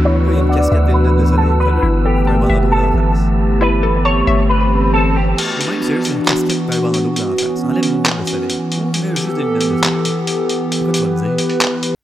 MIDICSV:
0, 0, Header, 1, 9, 480
1, 0, Start_track
1, 0, Key_signature, 2, "major"
1, 0, Tempo, 444444
1, 55, Time_signature, 4, 2, 24, 8
1, 12906, End_track
2, 0, Start_track
2, 0, Title_t, "Synth texture"
2, 0, Program_c, 0, 99
2, 0, Note_on_c, 0, 71, 81
2, 0, Note_on_c, 0, 78, 70
2, 0, Note_on_c, 0, 88, 86
2, 1936, Note_off_c, 0, 78, 0
2, 1973, Note_on_c, 0, 81, 68
2, 5772, Note_off_c, 0, 71, 0
2, 5772, Note_off_c, 0, 88, 0
2, 5776, Note_off_c, 0, 81, 0
2, 12906, End_track
3, 0, Start_track
3, 0, Title_t, "Synth pluck"
3, 0, Program_c, 1, 84
3, 0, Note_on_c, 1, 76, 79
3, 54, Note_on_c, 1, 64, 88
3, 292, Note_off_c, 1, 76, 0
3, 298, Note_on_c, 1, 66, 83
3, 531, Note_on_c, 1, 78, 95
3, 774, Note_on_c, 1, 76, 82
3, 1494, Note_off_c, 1, 64, 0
3, 1737, Note_off_c, 1, 66, 0
3, 1971, Note_on_c, 1, 64, 93
3, 1973, Note_off_c, 1, 78, 0
3, 1975, Note_off_c, 1, 76, 0
3, 2220, Note_on_c, 1, 69, 78
3, 2455, Note_on_c, 1, 81, 92
3, 2695, Note_on_c, 1, 76, 92
3, 3413, Note_off_c, 1, 64, 0
3, 3658, Note_off_c, 1, 69, 0
3, 3895, Note_off_c, 1, 81, 0
3, 3898, Note_on_c, 1, 64, 87
3, 4135, Note_off_c, 1, 76, 0
3, 4137, Note_on_c, 1, 69, 75
3, 4376, Note_on_c, 1, 81, 92
3, 4615, Note_on_c, 1, 76, 86
3, 5337, Note_off_c, 1, 64, 0
3, 5576, Note_off_c, 1, 69, 0
3, 5815, Note_off_c, 1, 76, 0
3, 5815, Note_off_c, 1, 81, 0
3, 12906, End_track
4, 0, Start_track
4, 0, Title_t, "Clean electric guitar"
4, 0, Program_c, 2, 27
4, 52, Note_on_c, 2, 73, 95
4, 505, Note_off_c, 2, 73, 0
4, 535, Note_on_c, 2, 74, 73
4, 986, Note_off_c, 2, 74, 0
4, 1013, Note_on_c, 2, 71, 80
4, 1465, Note_off_c, 2, 71, 0
4, 1486, Note_on_c, 2, 69, 79
4, 1718, Note_off_c, 2, 69, 0
4, 1729, Note_on_c, 2, 71, 83
4, 1960, Note_off_c, 2, 71, 0
4, 2217, Note_on_c, 2, 67, 75
4, 2893, Note_off_c, 2, 67, 0
4, 2934, Note_on_c, 2, 69, 81
4, 3386, Note_off_c, 2, 69, 0
4, 3907, Note_on_c, 2, 71, 98
4, 4352, Note_off_c, 2, 71, 0
4, 4375, Note_on_c, 2, 73, 85
4, 4826, Note_off_c, 2, 73, 0
4, 4853, Note_on_c, 2, 71, 71
4, 5305, Note_off_c, 2, 71, 0
4, 5330, Note_on_c, 2, 69, 93
4, 5561, Note_off_c, 2, 69, 0
4, 5576, Note_on_c, 2, 67, 66
4, 5803, Note_off_c, 2, 67, 0
4, 12906, End_track
5, 0, Start_track
5, 0, Title_t, "Analog synth pad"
5, 0, Program_c, 3, 89
5, 0, Note_on_c, 3, 52, 76
5, 0, Note_on_c, 3, 59, 74
5, 0, Note_on_c, 3, 62, 75
5, 0, Note_on_c, 3, 66, 90
5, 1937, Note_off_c, 3, 62, 0
5, 1937, Note_off_c, 3, 66, 0
5, 1973, Note_on_c, 3, 67, 90
5, 1974, Note_on_c, 3, 57, 72
5, 5772, Note_off_c, 3, 52, 0
5, 5772, Note_off_c, 3, 59, 0
5, 5776, Note_off_c, 3, 57, 0
5, 5776, Note_off_c, 3, 67, 0
5, 5815, Note_on_c, 3, 66, 90
5, 5816, Note_on_c, 3, 52, 82
5, 5817, Note_on_c, 3, 59, 76
5, 5817, Note_on_c, 3, 62, 77
5, 7717, Note_off_c, 3, 62, 0
5, 7733, Note_on_c, 3, 61, 75
5, 9617, Note_off_c, 3, 66, 0
5, 9618, Note_off_c, 3, 59, 0
5, 9635, Note_off_c, 3, 61, 0
5, 9655, Note_on_c, 3, 67, 74
5, 9656, Note_on_c, 3, 59, 75
5, 9656, Note_on_c, 3, 69, 93
5, 11556, Note_off_c, 3, 69, 0
5, 11576, Note_on_c, 3, 71, 92
5, 12906, Note_off_c, 3, 52, 0
5, 12906, Note_off_c, 3, 59, 0
5, 12906, Note_off_c, 3, 67, 0
5, 12906, Note_off_c, 3, 71, 0
5, 12906, End_track
6, 0, Start_track
6, 0, Title_t, "808-style bass"
6, 0, Program_c, 4, 38
6, 0, Note_on_c, 4, 38, 99
6, 732, Note_off_c, 4, 38, 0
6, 775, Note_on_c, 4, 38, 101
6, 1932, Note_off_c, 4, 38, 0
6, 1975, Note_on_c, 4, 31, 104
6, 2666, Note_off_c, 4, 31, 0
6, 2694, Note_on_c, 4, 30, 103
6, 3155, Note_off_c, 4, 30, 0
6, 3174, Note_on_c, 4, 31, 102
6, 4572, Note_off_c, 4, 31, 0
6, 4615, Note_on_c, 4, 31, 105
6, 5772, Note_off_c, 4, 31, 0
6, 12906, End_track
7, 0, Start_track
7, 0, Title_t, "Downlifter"
7, 0, Program_c, 5, 103
7, 0, Note_on_c, 5, 60, 82
7, 1975, Note_off_c, 5, 60, 0
7, 12906, End_track
8, 0, Start_track
8, 0, Title_t, "Swell"
8, 0, Program_c, 6, 103
8, 1975, Note_on_c, 6, 60, 79
8, 5815, Note_off_c, 6, 60, 0
8, 12906, End_track
9, 0, Start_track
9, 0, Title_t, "Drums"
9, 5815, Note_on_c, 9, 42, 73
9, 5815, Note_on_c, 9, 49, 91
9, 5923, Note_off_c, 9, 42, 0
9, 5923, Note_off_c, 9, 49, 0
9, 6055, Note_on_c, 9, 42, 86
9, 6163, Note_off_c, 9, 42, 0
9, 6534, Note_on_c, 9, 42, 61
9, 6642, Note_off_c, 9, 42, 0
9, 6777, Note_on_c, 9, 42, 68
9, 6783, Note_on_c, 9, 39, 105
9, 6885, Note_off_c, 9, 42, 0
9, 6891, Note_off_c, 9, 39, 0
9, 7016, Note_on_c, 9, 42, 77
9, 7124, Note_off_c, 9, 42, 0
9, 7256, Note_on_c, 9, 42, 66
9, 7364, Note_off_c, 9, 42, 0
9, 7494, Note_on_c, 9, 42, 56
9, 7602, Note_off_c, 9, 42, 0
9, 7736, Note_on_c, 9, 42, 69
9, 7844, Note_off_c, 9, 42, 0
9, 7975, Note_on_c, 9, 42, 86
9, 8083, Note_off_c, 9, 42, 0
9, 8454, Note_on_c, 9, 42, 62
9, 8562, Note_off_c, 9, 42, 0
9, 8697, Note_on_c, 9, 42, 69
9, 8703, Note_on_c, 9, 39, 104
9, 8805, Note_off_c, 9, 42, 0
9, 8811, Note_off_c, 9, 39, 0
9, 8935, Note_on_c, 9, 42, 76
9, 9043, Note_off_c, 9, 42, 0
9, 9176, Note_on_c, 9, 42, 69
9, 9284, Note_off_c, 9, 42, 0
9, 9414, Note_on_c, 9, 42, 55
9, 9522, Note_off_c, 9, 42, 0
9, 9655, Note_on_c, 9, 42, 73
9, 9763, Note_off_c, 9, 42, 0
9, 9895, Note_on_c, 9, 42, 86
9, 10003, Note_off_c, 9, 42, 0
9, 10374, Note_on_c, 9, 42, 63
9, 10482, Note_off_c, 9, 42, 0
9, 10616, Note_on_c, 9, 42, 73
9, 10623, Note_on_c, 9, 39, 102
9, 10724, Note_off_c, 9, 42, 0
9, 10731, Note_off_c, 9, 39, 0
9, 10855, Note_on_c, 9, 42, 78
9, 10963, Note_off_c, 9, 42, 0
9, 11095, Note_on_c, 9, 42, 71
9, 11203, Note_off_c, 9, 42, 0
9, 11334, Note_on_c, 9, 42, 56
9, 11442, Note_off_c, 9, 42, 0
9, 11576, Note_on_c, 9, 42, 70
9, 11684, Note_off_c, 9, 42, 0
9, 11815, Note_on_c, 9, 42, 90
9, 11923, Note_off_c, 9, 42, 0
9, 12295, Note_on_c, 9, 42, 63
9, 12403, Note_off_c, 9, 42, 0
9, 12415, Note_on_c, 9, 42, 37
9, 12523, Note_off_c, 9, 42, 0
9, 12536, Note_on_c, 9, 42, 68
9, 12542, Note_on_c, 9, 39, 104
9, 12644, Note_off_c, 9, 42, 0
9, 12650, Note_off_c, 9, 39, 0
9, 12774, Note_on_c, 9, 42, 74
9, 12882, Note_off_c, 9, 42, 0
9, 12906, End_track
0, 0, End_of_file